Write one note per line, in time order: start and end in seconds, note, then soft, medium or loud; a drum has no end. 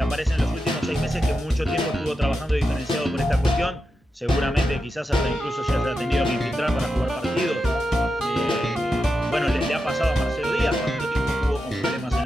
0.10 muted clean electric guitar stroke soft
0.10 closed hi-hat medium
0.10 tambourine soft
0.10 muted conga soft
0.26 muted clean electric guitar stroke soft
0.26 muted slap bass stroke soft
0.26 kick loud
0.26 snare soft
0.38 0.51 A#1 medium
0.38 0.59 G#4 medium
0.38 0.54 A#4 medium
0.38 0.52 D#5 medium
0.38 kick loud
0.38 open hi-hat medium
0.38 tambourine medium
0.38 muted conga soft
0.38 high conga soft
0.54 muted clean electric guitar stroke soft
0.54 snare soft
0.66 snare loud
0.66 closed hi-hat loud
0.66 tambourine medium
0.66 muted conga soft
0.66 high conga medium
0.82 0.92 F2 medium
0.82 muted clean electric guitar stroke soft
0.82 snare soft
0.93 1.07 D#1 medium
0.93 1.11 G#4 medium
0.93 1.09 A#4 medium
0.93 1.08 D#5 medium
0.93 snare soft
0.93 closed hi-hat medium
0.93 tambourine medium
0.93 muted conga soft
0.93 high conga medium
1.09 1.23 E1 medium
1.09 muted clean electric guitar stroke soft
1.09 closed hi-hat medium
1.21 1.35 F1 loud
1.21 1.39 G#4 medium
1.21 1.38 A#4 loud
1.21 1.37 D#5 loud
1.21 kick loud
1.21 closed hi-hat loud
1.21 tambourine medium
1.21 muted conga soft
1.21 low conga medium
1.38 muted clean electric guitar stroke medium
1.38 closed hi-hat medium
1.50 muted clean electric guitar stroke soft
1.50 muted slap bass stroke soft
1.50 kick loud
1.50 closed hi-hat medium
1.50 tambourine medium
1.50 muted conga soft
1.50 high conga medium
1.65 1.76 F2 medium
1.65 1.76 G#4 medium
1.65 1.77 A#4 medium
1.65 1.76 F5 medium
1.65 snare soft
1.65 high conga medium
1.77 1.94 G#4 medium
1.77 1.95 A#4 medium
1.77 1.96 D#5 medium
1.77 muted slap bass stroke soft
1.77 snare loud
1.77 closed hi-hat medium
1.77 tambourine loud
1.77 muted conga soft
1.94 2.04 F2 loud
2.06 muted clean electric guitar stroke soft
2.06 closed hi-hat medium
2.06 tambourine soft
2.06 high conga medium
2.21 2.32 A#1 medium
2.21 2.32 G#4 medium
2.21 2.32 A#4 medium
2.21 2.32 D#5 medium
2.21 kick medium
2.21 low conga medium
2.33 muted clean electric guitar stroke soft
2.33 closed hi-hat medium
2.33 tambourine soft
2.33 muted conga soft
2.49 muted clean electric guitar stroke soft
2.49 muted slap bass stroke soft
2.49 kick loud
2.61 2.74 A#1 medium
2.61 2.78 G#4 medium
2.61 2.77 A#4 medium
2.61 2.76 D#5 medium
2.61 kick loud
2.61 open hi-hat medium
2.61 tambourine soft
2.61 muted conga soft
2.61 high conga soft
2.77 muted clean electric guitar stroke soft
2.77 snare soft
2.89 snare loud
2.89 closed hi-hat loud
2.89 tambourine medium
2.89 high conga medium
3.05 3.15 F2 medium
3.05 muted clean electric guitar stroke medium
3.17 3.30 D#1 medium
3.17 3.34 G#4 medium
3.17 3.33 A#4 medium
3.17 3.33 F5 medium
3.17 closed hi-hat medium
3.17 tambourine medium
3.17 muted conga soft
3.17 high conga medium
3.32 3.43 E1 medium
3.32 kick loud
3.32 closed hi-hat soft
3.45 3.65 F1 loud
3.45 3.65 G#4 medium
3.45 3.65 A#4 loud
3.45 3.66 F5 loud
3.45 kick loud
3.45 snare loud
3.45 crash medium
4.28 4.48 F1 loud
4.28 4.49 G#4 loud
4.28 4.49 A#4 loud
4.28 4.48 F5 loud
4.28 kick loud
4.28 snare loud
4.56 4.76 F1 loud
4.56 4.77 G#4 medium
4.56 4.77 A#4 loud
4.56 4.76 F5 loud
4.56 kick loud
4.56 snare loud
5.12 5.32 F1 loud
5.12 5.32 G#4 loud
5.12 5.42 A#4 medium
5.12 5.33 A#4 loud
5.12 5.33 D#5 loud
5.12 kick loud
5.12 snare loud
5.12 crash medium
5.40 5.99 G#4 medium
5.68 5.81 A#1 medium
5.68 10.11 D3 medium
5.68 12.24 A#3 medium
5.68 12.24 C4 medium
5.68 10.11 G#4 medium
5.68 5.85 G#4 medium
5.68 5.84 C5 medium
5.68 5.83 D5 medium
5.68 kick loud
5.68 closed hi-hat medium
5.68 muted conga soft
5.68 low conga medium
5.84 muted clean electric guitar stroke soft
5.84 closed hi-hat soft
5.96 6.52 F4 medium
5.96 muted clean electric guitar stroke soft
5.96 closed hi-hat medium
5.96 muted conga soft
5.96 high conga medium
6.11 6.22 F2 medium
6.11 6.23 G#4 medium
6.11 6.23 C5 medium
6.11 6.22 F5 medium
6.11 kick medium
6.11 snare soft
6.11 closed hi-hat soft
6.11 high conga medium
6.24 6.45 G#4 medium
6.24 6.46 C5 medium
6.24 6.46 D5 medium
6.24 muted slap bass stroke soft
6.24 snare loud
6.24 muted conga soft
6.40 6.50 A#2 medium
6.40 closed hi-hat soft
6.52 6.82 D4 medium
6.52 muted clean electric guitar stroke soft
6.52 closed hi-hat medium
6.52 muted conga soft
6.52 high conga medium
6.67 6.78 A#1 medium
6.67 6.79 G#4 soft
6.67 6.79 C5 medium
6.67 6.79 D5 medium
6.67 kick medium
6.67 closed hi-hat soft
6.67 low conga medium
6.79 7.03 A#1 loud
6.79 7.09 C4 medium
6.79 muted clean electric guitar stroke soft
6.79 closed hi-hat loud
6.96 muted clean electric guitar stroke soft
6.96 kick medium
6.96 closed hi-hat soft
7.08 7.16 D4 medium
7.08 7.25 G#4 medium
7.08 7.24 C5 medium
7.08 7.23 D5 medium
7.08 open hi-hat medium
7.24 7.34 F2 medium
7.24 7.39 C4 medium
7.24 muted clean electric guitar stroke soft
7.24 snare soft
7.24 closed hi-hat soft
7.36 7.67 C5 medium
7.36 snare loud
7.36 high conga medium
7.52 muted clean electric guitar stroke soft
7.63 7.85 G#4 medium
7.63 8.20 A#4 loud
7.63 7.80 C5 medium
7.63 7.79 F5 medium
7.63 kick medium
7.63 snare soft
7.63 closed hi-hat medium
7.63 muted conga soft
7.63 high conga medium
7.80 muted clean electric guitar stroke soft
7.80 closed hi-hat medium
7.91 8.05 A#1 loud
7.91 8.09 G#4 medium
7.91 8.08 C5 medium
7.91 8.07 F5 medium
7.91 kick loud
7.91 closed hi-hat medium
7.91 muted conga soft
7.91 low conga medium
8.07 muted clean electric guitar stroke soft
8.19 8.77 G#4 loud
8.19 muted clean electric guitar stroke soft
8.19 closed hi-hat medium
8.19 high conga medium
8.35 8.46 F2 medium
8.35 8.45 G#4 medium
8.35 8.46 C5 medium
8.35 8.46 D5 medium
8.35 snare soft
8.35 closed hi-hat soft
8.35 high conga medium
8.47 8.64 G#4 medium
8.47 8.65 C5 medium
8.47 8.65 D5 medium
8.47 muted slap bass stroke soft
8.47 snare loud
8.47 muted conga soft
8.63 8.73 A#2 loud
8.75 9.03 F4 loud
8.75 muted clean electric guitar stroke soft
8.75 closed hi-hat medium
8.75 muted conga soft
8.75 high conga medium
8.91 9.02 A#1 medium
8.91 9.01 G#4 medium
8.91 9.02 C5 medium
8.91 closed hi-hat medium
8.91 low conga medium
9.03 9.27 A#1 medium
9.03 9.30 D4 loud
9.03 muted clean electric guitar stroke soft
9.03 kick loud
9.03 closed hi-hat medium
9.03 muted conga soft
9.19 muted clean electric guitar stroke soft
9.19 snare soft
9.31 9.47 F4 medium
9.31 9.48 G#4 medium
9.31 9.47 C5 medium
9.31 9.46 D5 medium
9.31 open hi-hat medium
9.47 9.58 F2 loud
9.47 9.62 D4 medium
9.47 muted clean electric guitar stroke soft
9.47 kick medium
9.47 snare soft
9.47 closed hi-hat soft
9.60 9.86 D5 medium
9.60 snare loud
9.60 muted conga soft
9.60 high conga medium
9.75 muted clean electric guitar stroke medium
9.75 snare soft
9.75 closed hi-hat soft
9.86 10.04 G#4 medium
9.86 10.39 C5 loud
9.86 10.03 C5 medium
9.86 10.02 D5 medium
9.86 snare soft
9.86 closed hi-hat medium
9.86 muted conga soft
9.86 high conga medium
10.03 muted clean electric guitar stroke soft
10.03 kick medium
10.03 closed hi-hat soft
10.15 10.28 C2 loud
10.15 12.24 D#3 medium
10.15 10.32 G4 medium
10.15 12.24 G4 medium
10.15 10.31 A#4 medium
10.15 10.30 D#5 medium
10.15 kick loud
10.15 closed hi-hat medium
10.15 muted conga soft
10.15 low conga medium
10.31 muted clean electric guitar stroke medium
10.31 closed hi-hat soft
10.43 10.73 A#4 loud
10.43 muted clean electric guitar stroke soft
10.43 closed hi-hat medium
10.43 muted conga soft
10.43 high conga medium
10.58 10.69 G2 medium
10.58 10.70 G4 medium
10.58 10.70 A#4 medium
10.58 10.69 F5 medium
10.58 kick medium
10.58 snare soft
10.58 closed hi-hat soft
10.58 high conga medium
10.71 10.88 G4 medium
10.71 10.89 A#4 medium
10.71 11.01 C5 medium
10.71 10.89 D#5 medium
10.71 muted slap bass stroke soft
10.71 snare loud
10.87 10.97 C3 loud
10.99 11.55 A#4 loud
10.99 muted clean electric guitar stroke soft
10.99 closed hi-hat medium
10.99 high conga medium
11.14 11.25 C2 medium
11.14 11.26 G4 soft
11.14 11.26 A#4 medium
11.14 11.25 D#5 medium
11.14 kick medium
11.14 closed hi-hat medium
11.14 low conga medium
11.27 11.50 C2 medium
11.27 muted clean electric guitar stroke soft
11.27 closed hi-hat medium
11.27 muted conga soft
11.43 muted clean electric guitar stroke medium
11.43 kick medium
11.43 closed hi-hat soft
11.54 11.72 G4 medium
11.54 11.71 A#4 medium
11.54 11.69 D#5 medium
11.54 open hi-hat medium
11.70 11.81 G2 medium
11.70 muted clean electric guitar stroke medium
11.70 snare soft
11.70 closed hi-hat medium
11.83 11.97 A#4 medium
11.83 snare loud
11.83 muted conga soft
11.83 high conga medium
11.98 muted clean electric guitar stroke soft
11.98 closed hi-hat soft
12.11 12.24 G4 medium
12.11 12.24 A#4 medium
12.11 12.24 F5 medium
12.11 kick medium
12.11 snare soft
12.11 closed hi-hat medium
12.11 high conga medium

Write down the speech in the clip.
aparece en los últimos seis meses que mucho tiempo estuvo trabajando diferenciado por esta cuestión. seguramente quizás hasta incluso ya se ha tenido que infiltrar para jugar partidos. Eh, bueno, le, le, ha pasado a Marcelo Díaz, cuánto tiempo jugó con problemas en